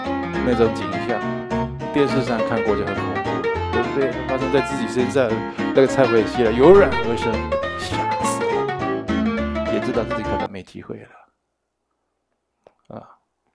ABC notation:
X:1
M:4/4
L:1/8
Q:"Swing" 1/4=206
K:Bbm
V:1 name="Oud"
D F, A, C D E F G- | G4 z A B c | d B A F G =G A B | =A G F =E _E F A F- |
F4 z2 E C | D F E G F G A B | =A B c d e G A c | d B A G =G z =A, B, |
[K:Dm] D E E F C D2 C |]
V:2 name="Steel-string acoustic guitar"
[F,A,DFB] z [F,A,DFB] z [F,A,DFB] z [F,A,DFB] z | [C,G,B,EB] z [C,G,B,EB] z [C,G,B,EB] z [C,G,B,EB] z | [E,G,DEB] z [E,G,DEB] z [E,G,DEB] z [E,G,DEB] z | [F,CE=A] z [F,CEA] z [F,CEA] z [F,CEA] z |
[F,A,DFB] z [F,A,DFB] z [F,A,DFB] z [F,A,DFB] z | [E,G,DEB] z [E,G,DEB] z [E,G,DEB] z [E,G,DEB] z | [F,CE=A] z [F,CEA] z [F,CEA] z [F,CEA] z | [F,A,DFB] z [F,A,DFB] z [=E,=G,^C=E=A] z [E,G,CEA] z |
[K:Dm] [D,F,CDA] z [D,F,CDA] [CDA] [D,F,CDA] z [D,F,CDA] z |]
V:3 name="Upright bass" clef=bass
F,,2 D,,2 A,,,2 B,,,2 | C,, z D,,2 C,,2 B,,,2 | E,,2 D,, z A,,2 B,, z | F,,2 E,,2 D,,2 C,,2 |
B,,,2 A,,,2 B,,, z A,,, z | B,,,2 C,,2 D,,2 E,,2 | F,,2 E,,2 F,,2 =A,,2 | B,,2 D,2 =A,,2 =E,,2 |
[K:Dm] D,,2 B,,,2 C,,2 D,, z |]